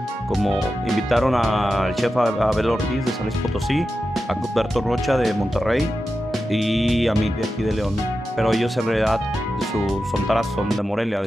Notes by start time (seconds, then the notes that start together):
Already playing: B2 F#3 G#3 B3 F#4 G#5
0.07 C#4 A#4 C#5, closed hi-hat
0.20 B1
0.34 F#5, kick, closed hi-hat
0.48 C#2 B3 G#4 D#5
0.61 G#3 C#4 D#4 F#4 G#4 B4, kick, closed hi-hat
0.75 B1
0.89 D#3 B3 G#4, snare, closed hi-hat
1.02 C#2
1.16 E1 C#5, kick, closed hi-hat
1.30 F#1 D#5
1.43 B1 C#4 D#4 F#4 G#4, kick, closed hi-hat
1.71 B1, closed hi-hat
1.84 G#3 F#4 B4
1.98 B2, snare, closed hi-hat
2.25 C#4 A#4 C#5, closed hi-hat
2.39 B1
2.52 D#2, kick, closed hi-hat
2.66 B3 G#4 D#5
2.79 C#2 G#3 C#4 D#4 F#4 G#4 B4, kick, closed hi-hat
3.07 D#3 B3 G#4, snare, closed hi-hat
3.21 B1
3.34 F#1 E3 B3 D#4 E4 G#4, kick, closed hi-hat
3.48 C#2, kick
3.62 F#1 G#5, kick, closed hi-hat
3.89 closed hi-hat
4.02 F#1
4.16 snare, closed hi-hat
4.30 F#2
4.44 closed hi-hat
4.57 G#1
4.64 F5
4.70 F#5, kick, closed hi-hat
4.84 B1
4.98 B3 D#4 E4 G#4, kick, closed hi-hat
5.11 G#1
5.25 snare, closed hi-hat
5.38 B1
5.52 F#1 C#5, kick, closed hi-hat
5.66 E1 D#5
5.79 A1 C#3 G#3 A3 B3 C#4 E4 G#4, kick, closed hi-hat
6.07 A1, closed hi-hat
6.34 A2, snare, closed hi-hat
6.62 closed hi-hat
6.75 C#2
6.88 D#2, kick, closed hi-hat
7.16 C#2 B3 C#4 E4 G#4, kick, closed hi-hat
7.43 snare, closed hi-hat
7.57 B1
7.71 E1, kick, open hi-hat
7.84 F#1, kick
7.98 B1 B2 F#3 C#4 D#4 F#4 G#4 F#5, kick, closed hi-hat
8.25 F#5, closed hi-hat
8.39 B1 G#3 F#4 B4
8.53 snare, closed hi-hat
8.66 B2
8.79 C#4 A#4 C#5, closed hi-hat
8.94 B1
9.07 G#5, kick, closed hi-hat
9.20 C#2 B3 G#4 D#5
9.34 G#3 C#4 D#4 F#4 G#4 B4 B5, kick, closed hi-hat
9.48 B1
9.61 D#3 B3 G#4 A#5, snare, closed hi-hat
9.75 C#2
9.88 E1 B5, kick, closed hi-hat
10.02 F#1
10.16 B1 C#4 D#4 F#4 G4, kick, closed hi-hat
10.23 G#4
10.43 B1, closed hi-hat
10.57 G#3 F#4 B4
10.70 B2, snare, closed hi-hat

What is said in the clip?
Como invitaron al chef Ab- Abel Ortiz de San Luis Potosí, a Cuthberto Rocha de Monterrey y a mí de aquí de León. Pero ellos en realidad su, son taras, son de Morelia.